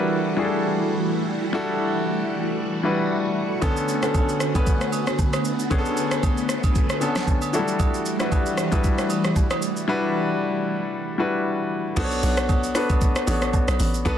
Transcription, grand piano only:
0.00 0.37 G3 medium
0.00 0.37 D4 medium
0.00 0.38 E4 medium
0.00 0.38 F#4 medium
0.00 0.45 A4 loud
0.00 3.65 A#4 medium
0.00 0.30 B4 loud
0.00 3.64 E5 medium
0.37 1.20 G3 medium
0.37 1.20 D4 medium
0.37 1.20 E4 medium
0.37 1.21 F#4 medium
0.37 0.44 G#4 medium
0.45 1.24 A4 medium
1.53 2.37 G3 loud
1.53 2.38 D4 loud
1.53 2.38 E4 loud
1.53 2.38 F#4 loud
1.53 2.38 A4 loud
2.83 3.47 G3 medium
2.83 3.48 D4 medium
2.83 3.48 E4 medium
2.83 3.48 F#4 medium
2.83 3.48 B4 medium
3.62 3.94 D3 loud
3.62 3.94 B3 loud
3.62 3.94 C#4 loud
3.62 3.95 A4 loud
4.02 4.43 D3 medium
4.02 4.43 B3 medium
4.02 4.44 C#4 medium
4.02 4.44 A4 medium
4.54 5.38 D3 medium
4.54 5.38 B3 medium
4.54 5.38 C#4 medium
4.54 5.38 B4 medium
5.70 6.55 D3 loud
5.70 6.55 B3 loud
5.70 6.55 C#4 loud
5.70 5.78 G#4 medium
5.78 6.59 A4 loud
7.01 7.53 D3 medium
7.01 7.53 B3 medium
7.01 7.54 C#4 medium
7.01 7.53 A4 medium
7.53 7.60 F#3 medium
7.53 8.06 D4 medium
7.53 8.06 E4 medium
7.53 8.06 F#4 medium
7.53 8.06 A4 loud
7.59 8.09 G3 medium
8.19 8.60 G3 medium
8.19 8.61 D4 medium
8.19 8.61 E4 medium
8.19 8.61 F#4 medium
8.19 8.61 B4 medium
8.72 9.55 G3 medium
8.72 9.55 D4 medium
8.72 9.55 E4 medium
8.72 9.56 F#4 medium
8.72 9.56 B4 medium
9.88 10.72 G3 loud
9.88 10.72 D4 loud
9.88 10.72 E4 loud
9.88 10.73 F#4 loud
9.88 10.73 B4 loud
11.18 11.82 G3 medium
11.18 11.82 D4 medium
11.18 11.83 E4 medium
11.18 11.83 F#4 medium
11.18 11.83 B4 medium
11.96 12.60 B3 loud
11.96 12.61 D4 loud
11.96 12.61 F#4 loud
11.96 12.61 A4 loud
11.96 12.05 C5 loud
12.04 12.64 C#5 loud
12.75 13.18 B3 medium
12.75 13.18 D4 medium
12.75 13.18 F#4 medium
12.75 13.18 A4 medium
12.75 13.19 B4 medium
13.27 13.91 B3 medium
13.27 13.91 D4 medium
13.27 13.91 F#4 medium
13.27 13.91 A4 medium
13.27 13.92 C#5 medium
14.05 14.18 B3 loud
14.05 14.18 D4 loud
14.05 14.18 F#4 loud
14.05 14.18 A4 loud
14.05 14.18 B4 loud

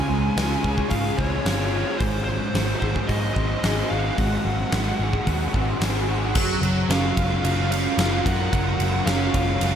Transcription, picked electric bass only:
0.10 0.28 C#2 medium
0.37 0.55 C#2 medium
0.64 0.83 C#2 medium
0.91 1.10 G#2 medium
1.19 1.37 C#2 medium
1.45 1.83 G1 medium
2.01 2.38 G#1 medium
2.54 2.73 G#1 medium
2.82 3.01 G#1 medium
3.09 3.28 G#2 medium
3.36 3.55 G#1 medium
3.63 3.82 G#1 medium
3.91 4.10 G#1 medium
4.18 4.37 G#1 medium
4.45 4.64 G#1 medium
4.72 4.91 G#1 medium
4.99 5.18 G#1 medium
5.27 5.45 D#2 medium
5.55 5.73 G#1 medium
5.80 6.35 G#1 medium
6.35 6.57 F#1 medium
6.62 6.83 F#1 medium
6.89 7.10 F#1 loud
7.17 7.39 F#1 medium
7.43 7.86 F#1 medium
7.98 8.19 F#1 loud
8.26 8.47 F#2 medium
8.53 8.74 F#1 loud
8.79 9.01 F#1 loud
9.06 9.28 F#1 loud
9.35 9.56 F#1 medium
9.61 9.75 F#1 medium

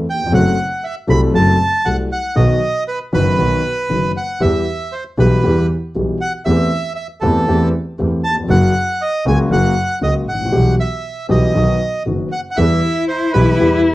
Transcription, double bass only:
0.34 0.55 F#1 medium
1.09 1.30 C2 medium
1.35 1.56 F#1 medium
1.86 2.07 C2 medium
2.37 2.58 B1 medium
3.13 3.34 F#1 medium
3.38 3.60 B1 medium
3.90 4.11 F#1 medium
4.41 4.63 E2 medium
5.18 5.40 B1 medium
5.44 5.66 E2 medium
5.95 6.17 B1 medium
6.47 6.68 E2 medium
7.22 7.44 E2 medium
7.48 7.69 E2 medium
7.99 8.20 E2 medium
8.49 8.71 F#1 medium
9.26 9.47 C#2 medium
9.51 9.72 F#1 medium
10.02 10.23 C#2 medium
10.27 10.52 A1 soft
10.52 10.74 B1 medium
11.30 11.51 B1 medium
11.55 11.77 B1 medium
12.06 12.28 F#1 soft
12.58 12.79 E2 medium
13.36 13.57 B1 medium
13.61 13.82 E2 medium

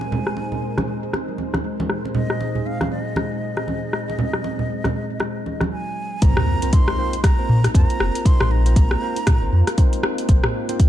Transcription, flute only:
0.00 1.35 G#5 medium
2.15 2.67 D#5 loud
2.66 2.91 F5 loud
2.91 5.67 D#5 loud
5.72 6.23 G#5 medium
6.22 6.75 A#5 loud
6.73 7.24 C6 loud
7.24 7.71 A#5 loud
7.75 8.27 A#5 loud
8.26 8.53 C6 loud
8.51 10.04 A#5 loud

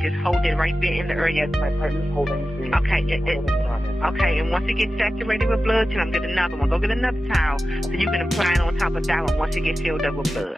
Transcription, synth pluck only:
0.00 0.29 G5 loud
0.33 1.50 F5 medium
1.54 2.22 D#5 loud
2.27 3.44 D5 medium
3.48 4.16 D#5 medium
4.19 5.37 D5 medium
5.41 6.09 C5 medium
6.14 7.31 D#5 loud
7.34 8.03 G5 loud
8.07 9.24 F5 medium
9.28 9.97 D#5 loud
9.99 10.47 D5 medium

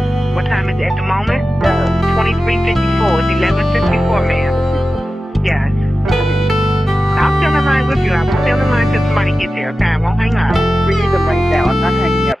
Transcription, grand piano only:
0.00 1.58 G3 medium
0.00 1.59 F#4 medium
0.00 1.61 A4 soft
0.00 1.62 B4 medium
0.90 1.24 A5 medium
1.28 1.62 D5 medium
1.61 3.81 F3 medium
1.61 3.82 E5 medium
1.67 3.84 G4 medium
1.67 3.85 A4 medium
3.82 6.02 F3 medium
3.82 6.04 E4 medium
3.88 6.05 G4 medium
3.88 6.07 A4 medium
6.05 8.25 G3 medium
6.05 8.26 F#5 medium
6.11 8.28 A4 medium
6.11 6.18 A#4 medium
6.20 8.33 B4 medium
8.28 10.47 G3 medium
8.28 10.49 F#4 medium
8.34 10.50 A4 medium
8.34 8.40 C#5 medium
8.43 10.55 D5 medium
10.49 12.32 F3 medium
10.49 12.32 E5 medium
10.56 12.32 G4 medium
10.56 12.32 A4 medium

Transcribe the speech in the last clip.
What time is it at the moment? Yes. 2354. It's 1154, ma'am. 54. Yes. I mean, I'll stay on the line with you. I will stay on the line until somebody gets here, okay? I won't hang up. we need them right now. I'm not hanging up,